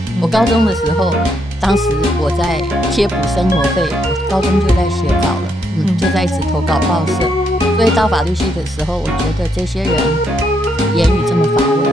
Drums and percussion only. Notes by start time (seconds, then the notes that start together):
0.07 kick, ride
0.32 ride
0.46 kick, snare, hi-hat pedal, ride
0.72 ride
0.86 kick, ride
1.12 ride
1.25 kick, snare, hi-hat pedal, ride
1.51 ride
1.64 kick, ride
1.91 ride
2.03 kick, snare, hi-hat pedal, ride
2.29 ride
2.43 kick, ride
2.70 ride
2.83 kick, snare, hi-hat pedal, ride
3.09 ride
3.23 kick, ride
3.50 ride
3.64 kick, snare, hi-hat pedal, ride
3.90 ride
4.03 kick, ride
4.30 ride
4.43 kick, snare, hi-hat pedal, ride
4.69 kick, ride
5.09 kick, ride
5.22 kick, snare, hi-hat pedal, ride
5.49 ride
5.62 kick, ride
5.87 ride
6.02 kick, snare, hi-hat pedal, ride
6.28 ride
6.41 kick, ride
6.68 ride
6.81 kick, snare, hi-hat pedal, ride
7.07 ride
7.21 kick, ride
7.46 ride
7.60 kick, snare, hi-hat pedal, ride
7.86 snare, ride
8.27 ride
8.40 kick, snare, hi-hat pedal, ride
8.66 ride
8.79 kick, ride
9.05 ride
9.19 kick, snare, hi-hat pedal, ride
9.45 ride
9.59 kick, ride
9.85 snare, ride
9.98 kick, snare, hi-hat pedal, ride
10.24 ride
10.38 kick, ride
10.64 ride
10.78 kick, snare, hi-hat pedal, ride
11.04 kick, ride
11.44 ride
11.58 kick, snare, hi-hat pedal, ride
11.85 ride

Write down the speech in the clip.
我高中的时候，当时我在贴补生活费，我高中就在写稿了，嗯，就在一直投稿报社。所以到法律系的时候，我觉得这些人怎么言语这么乏味？